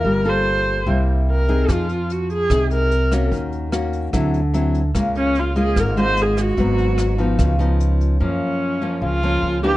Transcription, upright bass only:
\new Staff \with { instrumentName = "Upright bass" } { \clef bass \time 4/4 \key des \major \tempo 4 = 147 g,,2 c,2 | f,2 c,2 | ees,2 d,2 | des,2 aes,,2 |
aes,,2 des,2 | \key fis \major fis,8 r4. cis,4 cis,4 | }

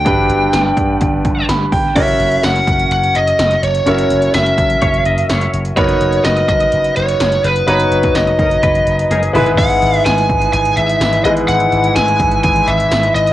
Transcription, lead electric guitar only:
\new Staff \with { instrumentName = "Lead electric guitar" } { \time 4/4 \key fis \mixolydian \tempo 4 = 126 g''2. r4 | e''4 fis''4 fis''8 dis''4 cis''8 | cis''4 e''2~ e''8 r8 | cis''4 dis''8 dis''4 cis''4 b'8 |
b'4 dis''2~ dis''8 r8 | fis''4 gis''4 gis''8 e''4 dis''8 | fis''4 gis''4 gis''8 e''4 dis''8 | }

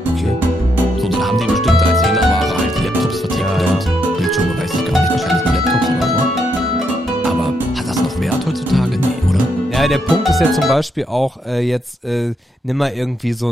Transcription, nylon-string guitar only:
\new Staff \with { instrumentName = "Nylon-string guitar" } { \time 6/8 \key d \major \tempo 4. = 112 e8 <e' g' b'>8 <e' g' b'>8 b,8 <e' g' b'>8 <e' g' b'>8 | a8 <a' b' cis''>8 <a' b' cis''>8 e8 <a' b' cis''>8 <a' b' cis''>8 | d8 <d' fis' a'>8 <d' fis' a'>8 a8 <d' fis' a'>8 <d' fis' a'>8 | \key a \major a8 <e' a' cis''>8 <e' a' cis''>8 e8 <e' a' cis''>8 <e' a' cis''>8 |
e8 <e' a' cis''>8 <e' a' cis''>8 e8 <e' a' cis''>8 <e' a' cis''>8 | cis8 <b cis' e'>8 <b cis' e'>8 gis8 <b cis' e'>8 <b cis' e'>8 | gis8 <b cis' e'>8 <b cis' e'>8 gis8 <b cis' e'>8 <b cis' e'>8 | b,8 <a b d'>8 <a b d'>8 fis8 <a b d'>8 <a b d'>8 |
fis8 <a b d'>8 <a b d'>8 fis8 <a b d'>8 <a b d'>8 | a8 <gis' a' cis''>8 <gis' a' cis''>8 e8 <gis' a' cis''>8 <gis' a' cis''>8 | }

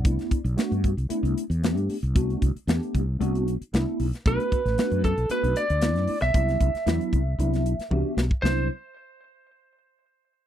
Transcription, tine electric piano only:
\new Staff \with { instrumentName = "Tine electric piano" } { \time 4/4 \key c \lydian \tempo 4 = 114 <a b d' e'>8 r8 <a b d' fis'>8 r8 <a b d' e'>8 r8 <a b d' g'>8 r8 | <a b d' fis'>8 r8 <a b d' g'>8 r8 <a b d' fis'>8 r8 <a b d' e'>8 r8 | <a b d' fis'>8 r8 <a b d' fis'>8 r8 <a b d' fis'>8 r8 <a b d' e'>8 r8 | <fis b d' e'>8 r8 <fis b d' e'>8 r8 <fis b d' e'>8 r8 <b d' fis' g'>8 r8 |
<fis b d' e'>8 r2. r8 | }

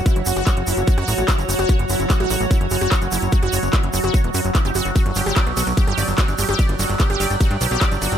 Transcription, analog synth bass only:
\new Staff \with { instrumentName = "Analog synth bass" } { \clef bass \time 4/4 \key g \lydian \tempo 4 = 147 r16 fis,,16 fis,,16 fis,,16 r16 fis,,16 fis,,16 fis,,16 r16 fis,16 a,,16 a,,16 r16 fis,,16 fis,,16 fis,,16 | r16 fis,,16 fis,,16 fis,,16 r16 a,,16 a,,16 a,,16 r16 fis,,16 fis,,16 fis,,16 r16 fis,,16 fis,,16 fis,,16 | r16 fis,,16 fis,,16 fis,,16 r16 fis,,16 fis,,16 fis,,16 r16 e,,16 fis,16 fis,,16 r16 fis,,16 fis,,16 fis,,16 | r16 g,,16 g,,16 g,,16 r16 b,,16 b,,16 b,,16 r16 g,,16 g,,16 g,,16 r16 g,,16 g,,16 g,,16 |
r16 g,,16 g,,16 g,,16 r16 g,,16 g,,16 g,,16 r16 g,16 b,,16 b,,16 r16 g,,16 g,,16 g,,16 | }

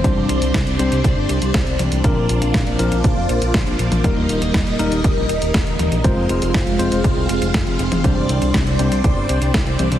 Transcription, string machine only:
\new Staff \with { instrumentName = "String machine" } { \time 4/4 \key c \minor \tempo 4 = 120 << { <g d' d''>1 | <bes f' d''>1 | <g ees' ees''>1 | <aes f' f''>1 |
<g d' d''>1 | } \\ { <c' c''>1 | c''1 | <bes bes'>1 | <c' c''>1~ |
<c' c''>1 | } >> }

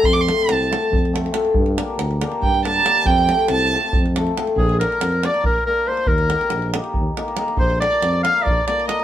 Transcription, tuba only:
\new Staff \with { instrumentName = "Tuba" } { \clef bass \time 7/8 \key f \major \tempo 4 = 139 f,4 c,4 f,4. | g,4 d,4 g,4. | f,4 c,4 f,4. | \key bes \mixolydian bes,,4 f,4 bes,,8 r4 |
ees,4 bes,,4 ees,8 r4 | bes,,4 f,4 bes,,8 r4 | }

